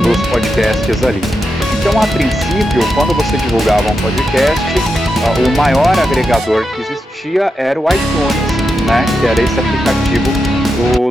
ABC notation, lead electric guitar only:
X:1
M:4/4
L:1/16
Q:1/4=153
K:C#m
V:1 name="Lead electric guitar"
c8 z8 | c4 e4 g4 b4 | g2 z8 b g e b g e | b g e b g e A2 z4 c' b a g |
f e c B A2 z8 z2 | C4 G2 E4 F4 E2- | E2 D2 C8 z4 |]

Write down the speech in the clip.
dos podcasts ali. Então, a princípio, quando você divulgava um podcast, uh, o maior agregador que existia era o iTunes, né, que era esse aplicativo do,